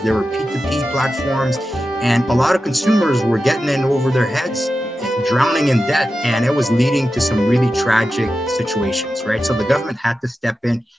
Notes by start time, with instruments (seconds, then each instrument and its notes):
Already playing: steel-string acoustic guitar G4, flute A4, fiddle A4
0.10 steel-string acoustic guitar G3 B3 D4 G4, fiddle G4, flute G4, bodhran
0.21 bodhran
0.29 steel-string acoustic guitar G3 B3 D4 G4, fiddle G4
0.47 steel-string acoustic guitar G3 B3 D4 G4, fiddle E5, bodhran
0.64 steel-string acoustic guitar F3 A3 C4 F4, fiddle D5, flute D5, bodhran
0.82 steel-string acoustic guitar F3 A3 C4 F4, fiddle F5, flute F5, bodhran
1.00 steel-string acoustic guitar F3 A3 C4 F4, fiddle E5, flute E5
1.12 flute E5
1.17 steel-string acoustic guitar F3 A3 C4 F4, fiddle D5, flute D5, bodhran
1.29 bodhran
1.36 steel-string acoustic guitar F3 A3 C4, fiddle C5
1.40 steel-string acoustic guitar F4
1.54 steel-string acoustic guitar F3 A3 C4 F4, fiddle A4, flute A4, bodhran
1.67 flute A4
1.72 steel-string acoustic guitar G3 B3 D4 G4, fiddle G4, flute G4, bodhran
1.93 steel-string acoustic guitar G3 B3 D4 G4, bodhran
2.11 steel-string acoustic guitar G3 B3 D4 G4, bodhran
2.27 steel-string acoustic guitar G3 B3 D4 G4, bodhran
2.37 bodhran
2.48 steel-string acoustic guitar G3 B3 D4 G4
2.65 steel-string acoustic guitar G3 B3 D4 G4, bodhran
2.82 steel-string acoustic guitar G3 B3 D4 G4, flute D5, fiddle D5
3.02 fiddle B4, flute B4
3.19 steel-string acoustic guitar G3 B3 D4 G4, flute G4, fiddle G4
3.36 steel-string acoustic guitar G3 B3 D4 G4, fiddle G4, flute G4
3.56 flute F4, fiddle F4
3.74 steel-string acoustic guitar G3 B3 D4 G4, flute G4, fiddle G4
3.90 steel-string acoustic guitar F3 A3 C4 F4, fiddle A4, flute A4
4.11 flute B4, fiddle B4
4.27 steel-string acoustic guitar F3 A3 C4 F4, flute A4, fiddle A4
4.39 flute D5
4.45 steel-string acoustic guitar F3 A3 C4 F4, flute C5, fiddle C5
4.81 steel-string acoustic guitar F3 A3 C4 F4
4.99 steel-string acoustic guitar G3 B3 D4 G4, flute B4, fiddle B4
5.21 fiddle B4
5.36 steel-string acoustic guitar G3 B3 D4 G4, flute D5, fiddle D5
5.53 steel-string acoustic guitar G3 B3 D4 G4, flute E5, fiddle E5
5.75 fiddle F5, flute F5
5.91 steel-string acoustic guitar G3 B3 D4 G4, fiddle G5
6.09 steel-string acoustic guitar F3 A3 D4 F4, flute F5, fiddle F5
6.29 fiddle D5, flute D5
6.46 steel-string acoustic guitar F3 A3 D4 F4, fiddle D5, flute D5
6.63 steel-string acoustic guitar F3 A3 D4 F4, fiddle B4, flute B4
7.00 steel-string acoustic guitar F3 A3 D4 F4, fiddle A4, flute A4
7.12 fiddle E5
7.17 steel-string acoustic guitar G3 B3 D4 G4, fiddle D5, flute D5, bodhran
7.37 flute B4, fiddle B4, bodhran
7.54 steel-string acoustic guitar G3 B3 D4 G4, fiddle G4, flute G4, bodhran
7.72 steel-string acoustic guitar G3 B3 D4 G4, flute G4, fiddle G4, bodhran
7.92 flute F4, fiddle F4, bodhran
8.10 steel-string acoustic guitar G3 B3 D4 G4, flute G4, fiddle G4, bodhran
8.26 steel-string acoustic guitar F3 A3 C4 F4, flute A4, fiddle A4, bodhran
8.47 flute B4, fiddle B4, bodhran
8.64 steel-string acoustic guitar F3 A3 C4 F4, flute A4, fiddle A4, bodhran
8.81 steel-string acoustic guitar F3 A3 C4 F4, flute C5, fiddle C5, bodhran
9.04 bodhran
9.19 steel-string acoustic guitar F3 A3 C4 F4, bodhran
9.36 steel-string acoustic guitar G3 B3 D4 G4, flute D5, fiddle D5, bodhran
9.58 fiddle B4, bodhran
9.74 steel-string acoustic guitar G3 B3 D4 G4, flute G4, fiddle G4, bodhran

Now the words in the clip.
There were P2P platforms, and a lot of consumers were getting in over their heads, eh, drowning in debt, and it was leading to some really tragic situations, right? So the government had to step in.